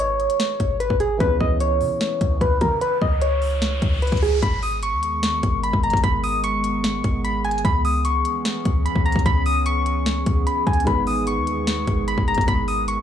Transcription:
Already playing: G#1 D#3 G#3 B3 G#4 B4
0.00 C#5
0.20 closed hi-hat
0.30 closed hi-hat
0.40 snare, closed hi-hat
0.60 G#1, kick, closed hi-hat
0.80 B4, closed hi-hat
0.90 G#1, kick
1.00 G#4, closed hi-hat
1.18 C#2 E3 B3 C#4 G#4 B4, kick, closed hi-hat, riser
1.23 B4
1.40 C#2 D#5, kick
1.60 C#5, closed hi-hat
1.81 C#3, open hi-hat
2.01 snare, closed hi-hat
2.21 C#2, kick, closed hi-hat
2.41 C#2 B4, kick, closed hi-hat
2.61 C#3 A#4, kick, closed hi-hat
2.81 B4, closed hi-hat
3.02 C#2 D#5, kick
3.22 C#5, closed hi-hat
3.42 open hi-hat
3.62 snare, closed hi-hat
3.82 C#2, kick, closed hi-hat
4.02 B4, closed hi-hat
4.07 closed hi-hat
4.12 C#2, kick, closed hi-hat
4.17 closed hi-hat
4.22 G#4, open hi-hat
4.42 G#1 D#3 G#3 B3 G#4 B5, kick, closed hi-hat
4.63 D#6, open hi-hat
4.83 C#6, closed hi-hat
4.93 D#2
5.03 closed hi-hat
5.23 snare, closed hi-hat
5.43 G#1, kick, closed hi-hat
5.63 B5, closed hi-hat
5.73 G#1, kick
5.83 A#5, closed hi-hat
5.90 G#1, kick, closed hi-hat
5.97 closed hi-hat
6.04 G#1 B5, kick, closed hi-hat
6.24 D#6, open hi-hat
6.44 C#6, closed hi-hat
6.64 closed hi-hat
6.84 snare, closed hi-hat
7.04 G#1, kick, closed hi-hat
7.24 B5, closed hi-hat
7.45 G#5, closed hi-hat
7.51 closed hi-hat
7.58 closed hi-hat
7.65 C#2 E3 C#4 B5, kick, closed hi-hat
7.85 D#6, open hi-hat
8.05 C#6, closed hi-hat
8.25 closed hi-hat
8.45 snare, closed hi-hat
8.65 C#2, kick, closed hi-hat
8.85 E2 B5, closed hi-hat
8.96 C#2, kick
9.06 A#5, closed hi-hat
9.12 C#2, kick, closed hi-hat
9.19 closed hi-hat
9.26 C#2 B5, kick, closed hi-hat
9.46 D#6, open hi-hat
9.66 C#6, closed hi-hat
9.86 closed hi-hat
10.06 snare, closed hi-hat
10.26 C#2, kick, closed hi-hat
10.47 B5, closed hi-hat
10.67 C#2 G#5, kick, closed hi-hat
10.73 closed hi-hat
10.80 D#3, closed hi-hat
10.85 G#1 D#3 G#3 B3 G#4 B4 B5, kick, closed hi-hat
11.07 D#6, open hi-hat
11.27 C#6, closed hi-hat
11.37 D#2
11.47 closed hi-hat
11.67 snare, closed hi-hat
11.87 G#1, kick, closed hi-hat
12.08 B5, closed hi-hat
12.18 G#1, kick
12.28 A#5, closed hi-hat
12.35 G#1, kick, closed hi-hat
12.41 closed hi-hat
12.48 G#1 B5, kick, closed hi-hat
12.68 D#6, open hi-hat
12.88 C#6, closed hi-hat

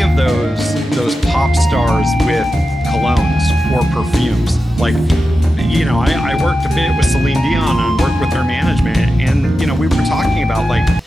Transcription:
Already playing: D#2 D#3 G#3 A#3 C#4 F4 F5
0.26 G#2 D#5, snare
0.34 C#5
0.43 D#5
0.58 G#2 D#3 G#3 A#3 C#4 G#4, snare
0.75 snare
0.92 snare
1.08 snare
1.23 D#2 D#3 G#3 A#3 C#4 F4 F5, kick, closed hi-hat, high conga
1.55 A#5, closed hi-hat, low conga
1.70 A#1 D#3 G#3 A#3 C#4 D#4, low conga
1.87 G5, closed hi-hat, high conga
2.20 D#3, kick, snare, closed hi-hat
2.37 low conga
2.52 C#2 F5, closed hi-hat, high conga, low conga
2.83 D#3 G#3 A#3 C#4 D#4 G5, closed hi-hat
3.02 D#2, low conga
3.14 D#2 D#3 G3 G#3 A#3 C#4 G#5, kick, closed hi-hat, high conga
3.49 closed hi-hat, low conga
3.64 C#2 D#3 G#3 A#3 C#4 F4, low conga
3.81 closed hi-hat, high conga
3.99 low conga
4.13 A#1, kick, snare, closed hi-hat
4.31 low conga
4.46 closed hi-hat, high conga, low conga
4.77 D#2 D#3 G#3 A#3 C#4 F4, closed hi-hat
4.95 low conga
5.10 D#2 D#3 G#3 A#3 C#4 G4, kick, closed hi-hat, high conga
5.42 closed hi-hat, low conga
5.57 A#1 D#3 G#3 A#3 C#4 F4, low conga
5.75 closed hi-hat, high conga
5.92 low conga
6.06 D#3 G5, kick, snare, closed hi-hat
6.24 low conga
6.38 C#2, closed hi-hat, high conga, low conga
6.69 D#3 G#3 A#3 C#4 G4 G#5, closed hi-hat
6.86 D#2, low conga
7.02 A#1 D#3 G#3 A#3 C4 F4, kick, closed hi-hat, high conga
7.35 A#5, closed hi-hat, low conga
7.50 G#1 D#3 G#3 A#3 C4 F4
7.67 C6, closed hi-hat, high conga
7.84 low conga
7.98 F2 G#5, kick, snare, closed hi-hat
8.31 closed hi-hat, high conga, low conga
8.48 low conga
8.62 A#1 D#3 G#3 A#3 C4 D4, high tom
8.79 kick
8.95 A#1 D#3 G#3 A#3 C4 F4, kick, closed hi-hat, high conga
9.27 closed hi-hat, low conga
9.43 F2 D#3 G#3 A#3 C4 D#4, low conga
9.59 closed hi-hat, high conga
9.77 low conga
9.91 A#2 G5, kick, snare, closed hi-hat
10.09 low conga
10.23 G#1, closed hi-hat, high conga, low conga
10.55 D#3 G#3 A#3 C4 F4 G#5, closed hi-hat
10.71 A#1, low conga
10.87 A#1 D#3 G#3 A#3 C4 D#4, kick, closed hi-hat, high conga

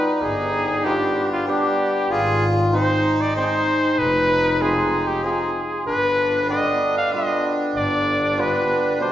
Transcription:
Already playing: G3 D#4 B4
0.15 B4
0.22 G1 G#4
0.84 G3 B3 D4 F4 G4
1.32 F4
1.47 G3 B3 D4 G4
2.09 G#1 F4 G#4
2.72 G#3 C4 D#4 C5
3.21 D5
3.36 G#3 C4 D#4 C5
3.98 F1 D#4 B4
4.60 G#3 C4 F4 G#4
5.07 G4
5.23 G#3 C4 F4 G#4
5.86 G1 D4 B4
6.49 D3 G3 B3 D#5
6.97 F5
7.12 G3 B3 F4 D#5
7.75 G1 D5
8.36 G3 B3 F4 B4
9.00 B2 G3 D4 C5

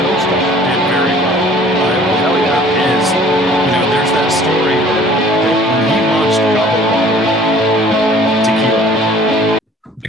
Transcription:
Already playing: F#3
0.04 C#4 F#4 A4
0.39 F#3 C#4 F#4 A4
0.73 C#4 F#4 A4
1.07 F#3 C#4 F#4 A4
1.41 C#4 F#4 A4
1.75 F#3 C#4 F#4 A4
2.10 C#4 F#4 A4
2.44 F#3 C#4 F#4 A4
2.79 C#4 F#4 A4
3.13 F#3 C#4 F#4 A4
3.47 C#4 F#4 A4
3.81 F#3 C#4 F#4 A4
4.15 C#4 F#4 A4
4.50 F#3 C#4 F#4 A4
4.84 C#4 F#4 A4
5.18 A3 C#4 E4 A4
5.52 C#4 E4 A4
5.87 A3 C#4 E4 A4
6.22 C#4 E4 A4
6.55 A3 C#4 E4 A4
6.91 C#4 E4 A4
7.24 A3 C#4 E4 A4
7.57 C#4 E4 A4
7.92 A3 C#4 E4 A4
8.26 C#4 E4 A4
8.61 A3 C#4 E4 A4
8.95 C#4 E4 A4
9.28 A3 C#4 E4 A4

